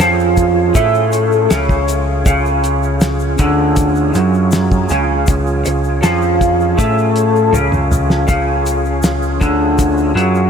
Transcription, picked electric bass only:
0.00 F2
0.75 A2
1.51 C#2
2.26 C#2
3.39 D2
4.15 F#2
4.91 C#2
5.28 C#2
5.67 C#2
6.04 F2
6.79 A2
7.54 C#2
8.29 C#2
9.41 D2
10.15 F#2

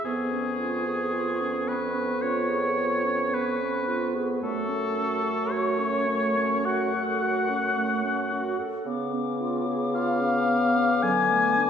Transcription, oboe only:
0.05 G#4
1.68 B4
2.22 C#5
3.34 B4
4.43 A4
5.51 C#5
6.66 F#5
9.95 F5
11.03 G#5

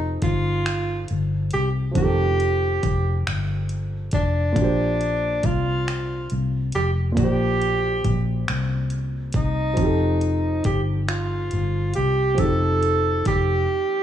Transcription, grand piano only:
Already playing: F3 C4 D#4 G4 A4
1.91 F3 C4
1.97 D#3 G4
2.03 A4
4.52 A#2 A#3
4.58 D4 G4
4.64 C5
7.12 A#2 A#3
7.18 G4 D5
7.24 C5
9.74 F3 C4
9.79 D#4 G4
9.85 A4
12.35 F3 C4
12.40 D#4 G4
12.46 A4

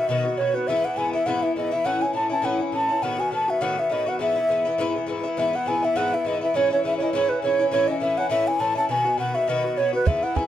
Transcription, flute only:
0.08 D#5
0.38 C#5
0.55 B4
0.67 E5
0.85 F#5
0.94 F#5 G#5
1.14 E5
1.26 F#5
1.42 E5
1.56 D#5
1.73 E5
1.86 F#5
2.02 G#5
2.15 A5
2.31 A5
2.45 F#5
2.74 A5
3.03 F#5
3.20 G#5
3.34 A5
3.50 E5
3.62 F#5
3.79 E5
3.93 D#5
4.09 F#5
4.21 E5
5.38 E5
5.56 F#5
5.68 G#5
5.85 E5
5.97 F#5
6.14 E5
6.27 D#5
6.43 E5
6.56 C#5
6.72 C#5
6.86 E5
6.97 C#5
7.02 D#5
7.13 C#5
7.29 B4
7.43 C#5
7.71 C#5
7.87 D#5
8.00 E5
8.18 F#5
8.30 E5
8.47 G#5
8.60 A5
8.77 A5
8.90 G#5
9.19 F#5
9.35 E5
9.49 D#5
9.78 C#5
9.95 B4
10.07 E5
10.23 F#5
10.36 G#5

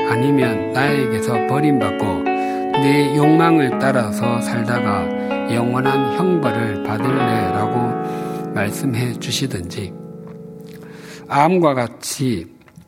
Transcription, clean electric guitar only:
Already playing: C#4 E4 A4
0.42 E4
0.88 A3
1.35 F#4
1.81 C#4
2.26 F#4
2.74 A4
3.23 F#4
3.72 G#2
4.23 C#4
4.76 B3
5.31 C#4
5.86 G#4
6.45 C#4
7.00 F#2
7.05 C#3
7.09 E3 A3
7.16 C#4 F#4

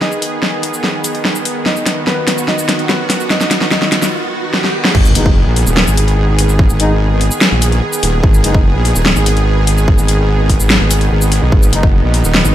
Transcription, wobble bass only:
4.95 G#1
5.15 F#1
5.46 A#1
5.67 D#1
5.87 G#1
6.70 G#1
7.52 A#1
8.03 D#1
8.23 G#1
8.44 F#1
8.75 A#1
8.96 D#1
9.16 G#1
9.98 G#1
10.60 G#1
10.80 G#1
11.11 G#1
11.42 B1
11.52 G#1
11.73 F#1
12.04 A#1
12.24 D#1
12.45 G#1

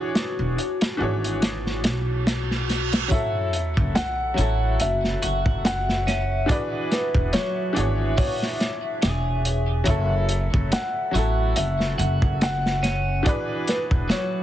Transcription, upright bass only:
0.39 E1
1.01 G#1
1.85 B1
3.78 F#1
4.38 A1
4.81 F#1
5.24 F#1
7.15 E1
7.77 G#1
9.04 E1
9.88 F#1
10.55 F#1
11.15 A1
11.57 F#1
11.99 F#1
13.91 E1

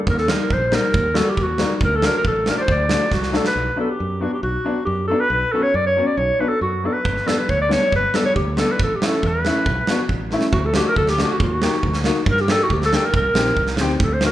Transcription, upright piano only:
0.30 G3 A#3 D#4
0.72 G3 A#3 D#4
1.14 G3 A#3 F#4
1.59 G3 A#3 D#4
2.04 F#3 A3 D4
2.47 F#3 A3 D4
2.91 F#3 A3 D4
3.32 F#3 A3 D4
3.76 F#3 B3 D4
4.20 F#3 B3 D4
4.65 F#3 B3 D4
5.10 F#3 B3 D4
5.54 F#3 B3 C#4
5.96 F#3 B3 C#4
6.39 F#3 B3 D4
6.84 F#3 B3 D4
7.26 G3 B3 D4
7.69 G3 B3 D4
8.14 G3 B3 D4
8.57 G3 B3 D4
9.02 A3 C#4 E4
9.46 A3 C#4 E4
9.89 B3 D4 F#4
10.32 A3 C#4 E4
10.75 A3 D4 F#4
11.20 A3 D4 F#4
11.62 A#3 D#4 G4
12.05 A#3 D#4 F#4
12.49 A#3 D4 G4
12.93 A#3 D4 G4
13.35 C4 D#4 G4
13.80 C4 D#4 G4
14.23 A3 D4 F#4

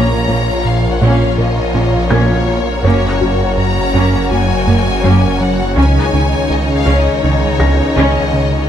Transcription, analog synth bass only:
Already playing: A#2
0.28 A#2
0.65 A#2
1.02 A#2
1.38 A#2
1.75 A#2
2.11 A#2
2.48 A#3
2.85 F#2
3.21 F#2
3.58 F#2
3.94 F#2
4.31 F#2
4.68 F#2
5.04 F#2
5.41 F#3
5.77 C#2
6.13 C#2
6.50 C#2
6.87 C#2
7.24 C#2
7.60 C#2
7.97 C#2
8.33 C#3

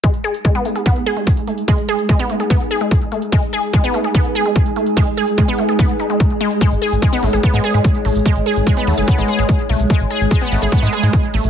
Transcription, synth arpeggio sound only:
0.04 G#3
0.24 G#4
0.45 G#3
0.55 B3
0.65 A3
0.76 G#4
0.86 B3
1.06 G#4
1.17 G#3
1.47 A3
1.68 G#3
1.89 G#4
2.09 G#3
2.19 B3
2.30 A3
2.40 G#4
2.50 B3
2.71 G#4
2.81 G#3
3.12 A3
3.32 G#3
3.53 G#4
3.74 G#3
3.84 B3
3.94 A3
4.04 G#4
4.15 B3
4.35 G#4
4.45 G#3
4.76 A3
4.97 G#3
5.17 G#4
5.38 G#3
5.48 B3
5.58 A3
5.69 G#4
5.79 B3
6.00 D#4
6.10 G#3
6.41 G#3
6.61 G#3
6.82 G#4
7.02 G#3
7.13 B3
7.23 A3
7.33 G#4
7.43 B3
7.54 G#3
7.64 G#4
7.74 G#3
8.05 A3
8.26 G#3
8.46 G#4
8.67 G#3
8.77 B3
8.87 A3
8.97 G#4
9.08 B3
9.18 G#3
9.28 G#4
9.39 G#3
9.69 A3
9.90 G#3
10.11 G#4
10.31 G#3
10.41 B3
10.52 A3
10.62 G#4
10.72 B3
10.82 G#3
10.93 G#4
11.03 G#3
11.34 A3

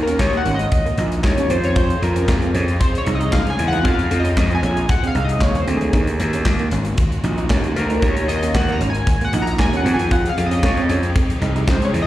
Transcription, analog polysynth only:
0.03 A#4
0.20 C#5
0.37 F#5
0.55 D#5
1.24 C#5
1.51 C5
1.65 C#5
1.77 C5
2.03 A#4
2.80 C5
2.98 C#5
3.15 D#5
3.32 F5
3.50 G#5
3.68 F#5
3.85 F5
4.20 D#5
4.55 G#5
4.90 F#5
5.07 F5
5.24 D#5
5.42 C#5
5.60 C5
5.77 G#4
7.76 A#4
8.03 C#5
8.28 D#5
8.54 F#5
8.72 A#5
8.90 G#5
9.25 F#5
9.42 A#5
9.59 G#5
9.77 F#5
9.94 G#5
10.12 F#5
10.29 F5
10.46 D#5
10.64 C#5
10.82 D#5
11.68 C5
11.85 C#5
12.02 D#5

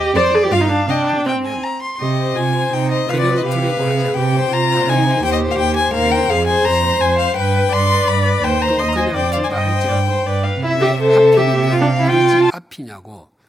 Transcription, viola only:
Already playing: G4
0.16 C5
0.35 G#4
0.43 G4
0.51 F4
0.61 D#4
0.70 D4
0.89 D4
1.26 C4
1.99 G4
2.35 F4
2.72 D#4
3.08 F4
3.44 G4
3.80 G#4
4.16 G4
4.51 F4
4.88 D#4
5.25 G4
5.94 A#4
6.30 G#4
6.65 C5
7.36 B4
7.72 D5
8.44 C5
8.79 D#5
9.14 D5
9.51 D#5
9.88 D5
10.07 C5
10.26 D5
10.43 F5
10.63 E4
10.81 G4
11.01 A4
11.37 G4
11.71 F4
11.81 D4
11.99 E4
12.08 F4

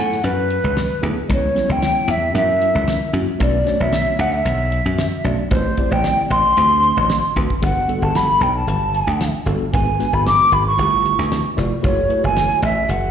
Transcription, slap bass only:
Already playing: A2
0.24 F#2
0.64 C#2
1.03 D2
1.30 C#2
1.69 C#2
2.08 E2
2.34 F#2
2.75 C#2
3.13 F#2
3.40 B1
3.80 B1
4.19 D2
4.45 B1
4.85 F#2
5.24 B1
5.51 A1
5.91 A1
6.30 A1
6.57 D2
6.97 A1
7.36 D2
7.63 G1
8.02 G1
8.41 B1
8.67 G1
9.07 D2
9.46 G1
9.74 G#1
10.13 G#1
10.52 G#1
10.78 G1
11.19 D2
11.58 F1
11.84 F#1
12.24 F#1
12.62 A1
12.88 F#1

